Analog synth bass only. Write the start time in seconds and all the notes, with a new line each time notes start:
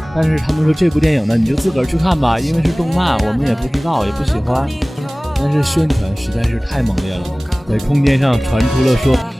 Already playing: D2
0.22 D2
0.49 D3
0.64 D3
0.91 D2
1.30 E2
1.58 D2
1.84 B1
2.12 B1
2.38 B1
2.93 D2
3.35 B1
3.47 B2
4.01 C#2
4.28 D2
4.55 D2
4.82 D3
4.97 D3
5.24 D2
5.63 E2
5.90 D2
6.17 B1
6.44 B1
6.70 B1
7.25 D2
7.67 B1
7.79 B2
8.33 C#2
8.60 D2
9.02 D2